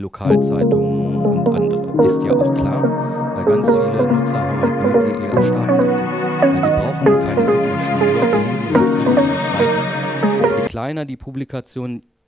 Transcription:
0.25 1.93 C#3 medium
0.30 1.97 C#3 medium
0.30 1.97 F3 medium
0.30 1.95 G#3 medium
0.30 1.97 G#3 medium
0.30 0.60 G#3 medium
0.30 1.97 F4 medium
0.30 0.60 G#4 loud
0.35 1.98 F4 medium
0.61 0.71 A#3 medium
0.61 0.71 A#4 medium
0.72 1.22 G#3 medium
0.72 1.22 G#4 medium
1.25 1.44 G#3 medium
1.25 1.44 G#4 medium
1.46 1.56 A#3 medium
1.46 1.55 A#4 medium
1.57 1.76 G#3 medium
1.57 1.75 G#4 medium
1.94 3.62 D#3 medium
1.99 3.66 C#3 medium
1.99 3.66 F#3 medium
1.99 5.33 A#3 medium
1.99 2.29 A#3 medium
1.99 3.64 C#4 medium
1.99 3.66 D#4 medium
1.99 2.29 A#4 loud
2.04 3.67 F#4 medium
2.30 2.40 B3 medium
2.30 2.40 B4 medium
2.41 2.81 C#4 medium
2.41 2.81 C#5 medium
2.83 3.43 A#3 medium
2.83 3.43 A#4 medium
3.47 3.66 G#3 medium
3.47 3.65 G#4 medium
3.63 4.90 A#3 medium
3.68 5.35 C#3 medium
3.68 5.35 G#3 medium
3.68 3.98 A#3 medium
3.68 5.35 F4 medium
3.68 4.92 G#4 medium
3.68 3.98 A#4 loud
3.73 4.95 C#5 medium
3.99 4.09 B3 medium
3.99 4.09 B4 medium
4.10 4.60 A#3 medium
4.10 4.60 A#4 medium
4.63 4.82 A#3 medium
4.63 4.82 A#4 medium
4.84 4.94 B3 medium
4.84 4.94 B4 medium
4.92 5.36 A#3 soft
4.92 5.14 A#3 medium
4.92 5.37 G#4 soft
4.92 5.13 A#4 medium
4.97 5.38 C#5 medium
5.32 7.00 B2 medium
5.37 7.04 D#3 medium
5.37 7.04 F#3 medium
5.37 7.03 F#3 medium
5.37 7.04 B3 medium
5.37 5.67 B3 medium
5.37 7.04 F#4 medium
5.37 5.67 B4 loud
5.42 7.05 D#4 medium
5.69 5.78 C#4 medium
5.69 5.78 C#5 medium
5.79 6.39 B3 medium
5.79 6.39 B4 medium
6.42 6.62 C#4 medium
6.42 6.61 C#5 medium
6.63 7.04 D#4 medium
6.63 7.03 D#5 medium
7.01 8.69 C#3 medium
7.06 8.73 C#3 medium
7.06 8.73 F3 medium
7.06 8.71 G#3 medium
7.06 8.73 G#3 medium
7.06 7.36 G#3 medium
7.06 8.73 F4 medium
7.06 7.36 G#4 loud
7.11 8.74 F4 medium
7.37 7.47 A#3 medium
7.37 7.47 A#4 medium
7.48 7.98 G#3 medium
7.48 7.98 G#4 medium
8.01 8.20 G#3 medium
8.01 8.20 G#4 medium
8.22 8.32 A#3 medium
8.22 8.31 A#4 medium
8.33 8.52 G#3 medium
8.33 8.51 G#4 medium
8.70 10.38 D#3 medium
8.75 10.67 C#3 medium
8.75 10.42 F#3 medium
8.75 10.42 A#3 medium
8.75 9.05 A#3 medium
8.75 10.40 C#4 medium
8.75 10.42 D#4 medium
8.75 9.05 A#4 loud
8.80 10.43 F#4 medium
9.06 9.16 B3 medium
9.06 9.16 B4 medium
9.17 9.57 C#4 medium
9.17 9.57 C#5 medium
9.60 10.19 A#3 medium
9.60 10.19 A#4 medium
10.23 10.42 G#3 medium
10.23 10.41 G#4 medium
10.39 10.67 A#3 medium
10.44 10.67 G#3 medium
10.44 10.67 A#3 medium
10.44 10.67 F4 medium
10.44 10.67 G#4 medium
10.44 10.67 A#4 loud
10.49 10.67 C#5 medium

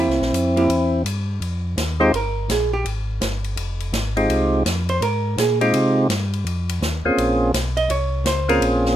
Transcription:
0.00 0.18 A#3 soft
0.00 1.03 C4 medium
0.00 0.18 E4 medium
0.00 1.02 E4 medium
0.00 0.19 G4 soft
0.08 0.21 C2 medium
0.08 snare soft
0.20 0.32 A#1 medium
0.20 snare soft
0.33 0.68 F2 medium
0.33 hi-hat pedal soft
0.33 ride medium
0.56 0.68 A#3 medium
0.56 0.69 E4 medium
0.56 0.69 G4 medium
0.56 ride soft
0.69 1.04 E2 medium
0.69 ride medium
1.05 1.40 G2 medium
1.05 hi-hat pedal soft
1.05 ride medium
1.40 1.76 F2 medium
1.40 ride medium
1.77 2.12 D#2 medium
1.77 snare medium
1.77 hi-hat pedal medium
1.77 ride medium
2.00 2.12 G#3 medium
2.00 2.12 C4 medium
2.00 2.12 D#4 medium
2.00 2.12 F4 medium
2.00 2.12 G4 medium
2.00 2.13 C5 medium
2.13 2.48 G1 medium
2.13 2.48 A#4 medium
2.13 ride medium
2.49 2.84 A#1 medium
2.49 2.73 G#4 medium
2.49 snare medium
2.49 hi-hat pedal soft
2.49 ride medium
2.73 2.86 G4 medium
2.85 3.20 G#1 medium
2.85 ride medium
3.21 3.56 G1 medium
3.21 snare medium
3.21 hi-hat pedal medium
3.21 ride medium
3.44 ride soft
3.57 3.92 F1 medium
3.57 ride medium
3.80 ride soft
3.93 4.28 G#1 medium
3.93 snare medium
3.93 hi-hat pedal medium
3.93 ride medium
4.17 4.63 G#3 medium
4.17 4.63 C4 medium
4.17 4.63 D#4 medium
4.17 4.63 F4 medium
4.17 4.63 G4 medium
4.17 ride soft
4.29 4.64 C2 medium
4.29 ride medium
4.65 5.00 F2 medium
4.65 snare medium
4.65 hi-hat pedal medium
4.65 ride medium
4.89 5.02 C5 medium
4.89 ride soft
5.01 5.36 G#2 medium
5.01 5.36 A#4 medium
5.01 ride medium
5.38 5.73 A#2 medium
5.38 5.61 G#4 medium
5.38 snare medium
5.38 hi-hat pedal medium
5.38 ride medium
5.61 6.07 G#3 medium
5.61 6.07 C4 medium
5.61 6.08 D#4 medium
5.61 6.08 F4 medium
5.61 5.74 G4 medium
5.61 6.08 G4 medium
5.61 ride soft
5.74 6.09 C3 medium
5.74 ride medium
6.09 6.44 G2 medium
6.09 snare medium
6.09 hi-hat pedal soft
6.09 ride medium
6.33 ride soft
6.45 6.80 F2 medium
6.45 ride medium
6.69 ride medium
6.81 7.03 D#2 medium
6.81 snare medium
6.81 hi-hat pedal medium
7.04 7.11 D#2 soft
7.04 7.52 A#3 medium
7.04 7.52 C4 medium
7.04 7.52 C#4 medium
7.04 7.52 F4 medium
7.04 7.52 G#4 medium
7.17 7.53 A#1 medium
7.17 ride medium
7.53 7.88 B1 medium
7.53 snare medium
7.53 hi-hat pedal medium
7.53 ride medium
7.77 7.90 D#5 medium
7.77 ride soft
7.89 8.25 C2 medium
7.89 8.24 C#5 medium
7.89 ride medium
8.24 8.60 C#2 medium
8.24 8.49 C5 medium
8.24 snare medium
8.24 hi-hat pedal medium
8.24 ride medium
8.49 8.95 A#3 medium
8.49 8.95 C4 medium
8.49 8.96 C#4 medium
8.49 8.96 F4 medium
8.49 8.96 G#4 medium
8.49 8.62 A#4 medium
8.49 ride soft
8.61 8.96 A#1 medium
8.61 ride medium
8.85 snare soft

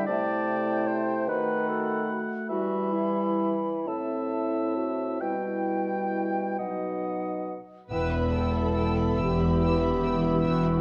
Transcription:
0.06 1.29 C3 medium
0.06 1.26 A3 soft
0.06 1.26 E4 soft
0.06 0.89 D5 medium
0.06 1.30 G5 soft
0.06 1.25 A5 soft
0.87 1.29 C5 medium
1.28 2.21 D#3 soft
1.28 2.48 A3 soft
1.28 2.47 F#4 soft
1.28 1.70 B4 medium
1.28 2.48 F#5 soft
1.28 2.20 B5 soft
1.68 2.09 A4 medium
2.49 3.89 E3 soft
2.49 3.69 G3 soft
2.49 3.69 E4 soft
2.49 2.94 F#4 medium
2.49 3.52 E5 soft
2.49 3.89 B5 soft
2.93 3.87 E4 soft
3.86 5.20 A2 soft
3.86 5.22 C4 soft
3.86 5.19 E4 soft
3.86 4.75 A4 medium
3.86 5.22 E5 soft
3.86 5.22 A5 soft
4.77 5.24 F#4 soft
5.21 6.55 B2 soft
5.21 6.56 G3 soft
5.21 6.56 E4 soft
5.21 6.59 E4 soft
5.21 6.58 G5 soft
5.21 6.60 G5 soft
6.59 7.55 B2 soft
6.59 7.58 F#3 soft
6.59 7.58 D#4 soft
6.59 7.55 D#5 soft
6.59 7.57 F#5 soft
7.90 9.04 E1 soft
7.90 9.04 E2 soft
7.90 10.81 B3 soft
7.90 10.81 E4 soft
7.90 8.30 B4 medium
7.90 8.11 B4 soft
7.90 10.81 E5 soft
7.90 8.11 G5 soft
7.90 10.81 B5 soft
7.90 8.11 E6 soft
8.12 8.33 E5 soft
8.12 8.34 B5 soft
8.32 9.17 A4 medium
8.32 8.55 B4 soft
8.32 8.54 G5 soft
8.32 8.54 E6 soft
8.54 8.76 E5 soft
8.54 8.76 B5 soft
8.76 8.96 B4 soft
8.76 8.96 G5 soft
8.76 8.96 E6 soft
8.97 9.19 E5 soft
8.97 9.19 B5 soft
9.17 10.29 E1 medium
9.17 10.29 E2 medium
9.17 10.44 G4 medium
9.17 9.40 B4 soft
9.17 9.40 G5 soft
9.17 9.39 E6 soft
9.39 9.61 E5 soft
9.39 9.61 B5 soft
9.62 9.81 B4 soft
9.62 9.81 G5 soft
9.62 9.81 E6 soft
9.81 10.03 E5 soft
9.81 10.03 B5 soft
10.03 10.23 B4 soft
10.03 10.23 G5 soft
10.03 10.24 E6 soft
10.22 10.41 E5 soft
10.22 10.43 B5 soft
10.42 10.81 E1 soft
10.42 10.81 E2 medium
10.42 10.81 F#4 medium
10.42 10.61 E5 soft
10.42 10.61 G5 soft
10.42 10.61 E6 soft
10.62 10.81 E5 soft
10.62 10.81 G5 soft
10.62 10.81 B5 soft

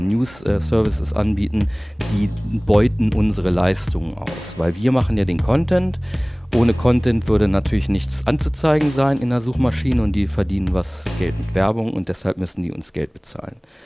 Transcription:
0.00 0.44 C2 medium
0.10 closed hi-hat medium
0.46 0.82 D#2 medium
0.46 closed hi-hat medium
0.85 1.95 D2 loud
0.85 kick loud
0.85 closed hi-hat medium
1.24 closed hi-hat medium
1.61 kick loud
1.61 closed hi-hat medium
1.99 2.71 A1 medium
1.99 snare loud
1.99 closed hi-hat medium
2.37 closed hi-hat medium
2.73 3.09 G#1 medium
2.73 kick loud
2.73 closed hi-hat soft
3.12 4.97 G1 loud
3.12 kick loud
3.12 closed hi-hat medium
3.51 closed hi-hat medium
3.87 kick loud
3.87 closed hi-hat medium
4.26 snare loud
4.26 closed hi-hat medium
4.63 closed hi-hat medium
5.00 5.35 F#1 loud
5.00 kick medium
5.00 closed hi-hat medium
5.39 6.48 F1 loud
5.39 kick loud
5.39 closed hi-hat medium
5.77 closed hi-hat medium
6.14 kick loud
6.14 closed hi-hat medium
6.52 7.24 E1 medium
6.52 snare loud
6.52 closed hi-hat medium
6.90 closed hi-hat medium
7.26 7.62 C#2 medium
7.26 kick medium
7.26 closed hi-hat medium
7.65 9.50 C2 loud
7.65 kick loud
7.65 closed hi-hat medium
8.04 closed hi-hat medium
8.41 kick loud
8.41 closed hi-hat medium
8.80 snare loud
8.80 closed hi-hat medium
9.17 closed hi-hat medium
9.53 9.88 D#2 medium
9.53 closed hi-hat medium
9.91 11.01 D2 loud
9.91 kick loud
9.91 closed hi-hat medium
10.30 closed hi-hat medium
10.67 kick loud
10.67 closed hi-hat soft
11.06 11.67 A1 loud
11.06 snare loud
11.06 closed hi-hat medium
11.43 closed hi-hat medium

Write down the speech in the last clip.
News-Services äh, anbieten, die beuten unsere Leistungen aus, weil wir machen ja den Content ohne Content würde natürlich nichts anzuzeigen sein in der Suchmaschine und die verdienen was Geld mit Werbung und deshalb müssen die uns Geld bezahlen.